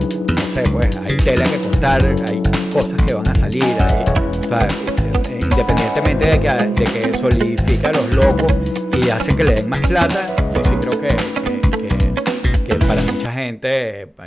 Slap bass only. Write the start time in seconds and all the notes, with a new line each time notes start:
0.28 E2
0.55 muted slap bass stroke
0.65 C#2
0.92 muted slap bass stroke
1.09 C#3
1.37 E2
1.73 E1
1.90 F1
2.00 F#1
2.44 F#1
2.81 muted slap bass stroke
2.98 A1
3.08 muted slap bass stroke
3.25 F#1
3.79 F#2
4.06 D#1
4.16 E1
4.60 F#1
4.88 muted slap bass stroke
4.97 G#1
5.24 muted slap bass stroke
5.41 E2
5.68 E1
6.06 G#1
6.22 G1
6.32 G#1
6.77 C2
7.14 muted slap bass stroke
7.31 G#1
7.41 muted slap bass stroke
7.58 G#1
8.12 G#2
8.22 C#2
8.93 E2
9.20 muted slap bass stroke
9.30 C#2
9.57 muted slap bass stroke
9.74 C#3
10.01 E2
10.38 C#2
10.55 A#1
10.65 B1
11.09 A1
11.46 muted slap bass stroke
11.63 C#2
11.73 muted slap bass stroke
11.90 B1
12.44 B2
12.71 D#2
12.81 E1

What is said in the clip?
no sé, pues hay tela que cortar, hay cosas que van a salir ahí. O sea, eh, eh, independientemente de que, de que solidifica a los locos y hacen que le den más plata, yo sí creo que, que, que, que para mucha gente eh,